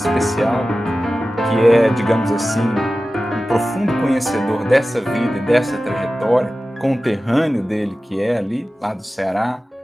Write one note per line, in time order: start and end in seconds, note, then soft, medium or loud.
0.04 0.20 F2 medium
0.04 0.25 G#3 medium
0.04 0.24 G#4 medium
0.04 1.33 F5 medium
0.21 0.36 G#2 medium
0.37 0.52 C3 medium
0.37 0.57 G3 medium
0.37 1.34 A#4 medium
0.53 0.68 A#2 medium
0.69 0.85 G#2 medium
0.69 0.90 G#3 medium
0.85 1.01 F2 medium
1.03 1.19 G2 medium
1.03 1.24 A#3 medium
1.21 1.36 G#2 medium
1.37 1.53 A2 medium
1.37 2.04 C4 medium
1.37 2.72 A4 medium
1.37 2.72 C5 medium
1.56 1.71 B2 medium
1.72 1.88 C3 medium
1.88 2.04 B2 medium
2.05 2.22 A2 medium
2.05 2.74 D4 medium
2.23 2.40 G2 medium
2.40 2.57 A2 medium
2.58 2.75 B2 medium
2.76 2.98 G2 medium
2.76 2.99 D#4 medium
2.76 3.47 G4 medium
2.76 3.46 D#5 medium
3.14 3.36 G#2 medium
3.14 3.31 F4 medium
3.32 3.49 D#4 medium
3.50 3.73 A#2 medium
3.50 3.73 D4 medium
3.50 3.72 F4 medium
3.50 4.23 F5 medium
3.88 4.11 C3 medium
3.88 4.11 C4 medium
3.88 4.11 D#4 medium
4.25 4.50 G2 medium
4.25 5.02 D4 medium
4.25 5.84 B4 medium
4.25 5.02 G5 medium
4.65 4.90 B2 medium
5.05 5.31 C3 medium
5.05 5.24 F4 medium
5.05 5.86 D5 medium
5.26 5.45 D#4 medium
5.47 5.72 D3 medium
5.47 5.66 D4 medium
5.68 5.87 C4 medium
5.88 9.19 C3 medium
5.88 9.19 G3 medium
5.88 9.19 C4 medium
5.88 9.19 E4 medium
5.88 9.19 C5 medium
5.88 9.19 E5 medium